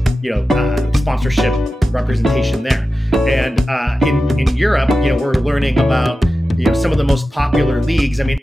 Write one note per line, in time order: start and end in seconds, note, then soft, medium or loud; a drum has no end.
0.06 0.23 B2 medium
0.06 kick loud
0.06 closed hi-hat loud
0.06 high bongo medium
0.36 0.50 B1 loud
0.50 0.92 A1 loud
0.50 0.67 C#3 medium
0.50 0.76 D4 loud
0.50 0.66 D4 medium
0.50 0.76 F#4 medium
0.50 0.66 F#4 medium
0.50 0.76 B4 medium
0.50 0.66 B4 loud
0.50 0.76 D5 loud
0.50 closed hi-hat medium
0.77 closed hi-hat medium
0.77 high bongo medium
0.94 1.62 G#1 medium
0.94 1.11 D3 medium
0.94 kick loud
0.94 cross-stick loud
0.94 closed hi-hat medium
1.22 1.32 B2 medium
1.38 1.54 A2 medium
1.38 1.54 D4 medium
1.38 1.64 D4 loud
1.38 1.64 F#4 medium
1.38 1.54 F#4 loud
1.38 1.64 B4 loud
1.38 1.54 B4 loud
1.38 1.64 D5 loud
1.38 cross-stick medium
1.38 closed hi-hat medium
1.38 low bongo medium
1.66 1.73 B4 soft
1.66 1.73 D5 soft
1.66 closed hi-hat medium
1.82 2.23 A1 loud
1.82 kick loud
1.82 closed hi-hat medium
1.82 high bongo medium
2.10 2.19 A2 medium
2.25 2.52 B1 loud
2.25 2.42 C#3 medium
2.25 2.52 C#4 medium
2.25 2.41 E4 medium
2.25 2.52 E4 medium
2.25 2.42 A4 medium
2.25 2.52 A4 medium
2.25 2.42 C#5 loud
2.25 2.52 C#5 medium
2.25 closed hi-hat medium
2.53 closed hi-hat soft
2.53 high bongo medium
2.70 3.11 A1 medium
2.70 kick loud
2.70 cross-stick loud
2.70 closed hi-hat loud
2.70 high bongo medium
3.13 3.41 A#1 medium
3.13 3.40 C#4 medium
3.13 3.29 E4 medium
3.13 3.40 E4 medium
3.13 3.29 A4 medium
3.13 3.40 A4 medium
3.13 3.29 C#5 loud
3.13 3.40 C#5 loud
3.13 open hi-hat medium
3.13 low bongo medium
3.41 muted clean electric guitar stroke soft
3.41 closed hi-hat medium
3.57 3.74 B2 medium
3.57 kick loud
3.57 closed hi-hat loud
3.57 high bongo medium
3.87 4.01 B1 loud
4.01 4.44 D2 loud
4.01 4.18 C#3 medium
4.01 4.17 D4 medium
4.01 4.27 D4 loud
4.01 4.28 F#4 medium
4.01 4.18 F#4 medium
4.01 4.28 B4 loud
4.01 4.18 B4 medium
4.01 4.28 D5 loud
4.01 closed hi-hat medium
4.29 4.39 B2 medium
4.29 closed hi-hat medium
4.29 high bongo medium
4.46 5.14 B1 medium
4.46 kick medium
4.46 cross-stick loud
4.46 closed hi-hat medium
4.88 5.05 D4 loud
4.88 5.15 D4 loud
4.88 5.05 F#4 medium
4.88 5.15 F#4 medium
4.88 5.15 B4 medium
4.88 5.06 B4 loud
4.88 5.16 D5 loud
4.88 closed hi-hat medium
4.88 low bongo medium
5.18 5.24 B4 soft
5.18 5.24 D5 soft
5.18 closed hi-hat medium
5.34 5.75 A1 loud
5.34 kick loud
5.34 high tom medium
5.34 high bongo medium
5.62 5.71 A2 medium
5.62 high tom medium
5.76 6.04 D2 loud
5.76 5.94 B2 medium
5.76 6.03 C#4 medium
5.76 5.93 E4 medium
5.76 6.04 E4 medium
5.76 5.93 A4 loud
5.76 6.04 A4 medium
5.76 5.94 C#5 medium
5.76 6.04 C#5 loud
5.76 mid tom medium
6.06 mid tom medium
6.06 high bongo medium
6.22 6.63 E2 loud
6.22 kick loud
6.22 mid tom loud
6.22 high bongo medium
6.50 mid tom medium
6.65 7.07 A#1 medium
6.65 6.91 C#4 medium
6.65 6.91 E4 medium
6.65 6.82 E4 medium
6.65 6.82 A4 medium
6.65 6.92 A4 medium
6.65 6.92 C#5 medium
6.65 6.82 C#5 loud
6.65 floor tom loud
6.65 low bongo medium
6.94 floor tom loud
7.09 7.26 B2 loud
7.09 kick loud
7.09 closed hi-hat loud
7.09 high bongo medium
7.39 7.54 B1 medium
7.53 7.96 A1 medium
7.53 7.70 C#3 medium
7.53 7.69 D4 medium
7.53 7.79 D4 loud
7.53 7.70 F#4 medium
7.53 7.80 F#4 medium
7.53 7.80 B4 medium
7.53 7.70 B4 medium
7.53 7.80 D5 loud
7.53 closed hi-hat medium
7.82 closed hi-hat medium
7.98 8.38 G#1 medium
7.98 8.14 D3 medium
7.98 kick loud
7.98 cross-stick medium
7.98 closed hi-hat medium
8.26 8.35 B2 medium